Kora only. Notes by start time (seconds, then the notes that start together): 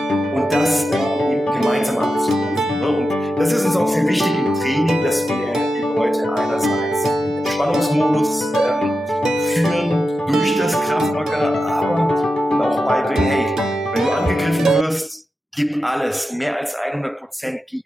Already playing: D3 A3 D4 A4 B4
0.10 G2
0.24 B4
0.37 A4
0.52 D3
0.65 B4
0.92 G3 D5
1.19 D3
1.47 D4
1.60 A3
1.87 B4
2.00 D4
2.15 A4
2.28 G2
2.42 B4
2.56 A4
2.69 D3
2.82 B4
3.10 G3 D5
3.37 D3
3.65 D4
3.80 A3
4.06 B4
4.20 D4
4.33 A4
4.46 G2
4.60 B4
4.74 A4
4.88 D3
5.01 B4
5.29 G3 D5
5.55 D3
5.82 D4
5.96 A3
6.24 B4
6.37 D4
6.51 A4
6.63 G2
6.77 B4
6.91 A4
7.04 D3
7.45 G3 D5
7.73 D3
8.00 D4
8.14 A3
8.41 B4
8.54 D4
8.68 A4
8.81 G2
9.09 A4
9.23 D3
9.37 B4
9.64 G3 D5
9.91 D3
10.19 D4
10.33 A3
10.60 B4
10.73 D4
10.87 A4
11.00 G2 E5
11.14 D5
11.27 C#5
11.41 D3 D5
11.54 E5
11.68 A4
11.82 G3 B4
11.97 A4
12.09 D3 F#4
12.23 G4
12.36 A4
12.51 A3 G4
12.63 F#4
12.77 G4
12.89 D4 A4
13.04 G4
13.18 G2
13.31 A4
13.44 C#5
13.58 G3 E5
13.85 G4
13.99 B3
14.26 D3 D5
14.40 E5
14.67 D3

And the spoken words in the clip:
und das ähm, eben gemeinsam abzurufen. Ne? Und das ist uns auch sehr wichtig im Training, dass wir die Leute einerseits in den Entspannungsmodus ähm, führen durch das Kraftmager, aber ihnen auch beibringen, hey, wenn du angegriffen wirst, gib alles, mehr als 100 Prozent, geh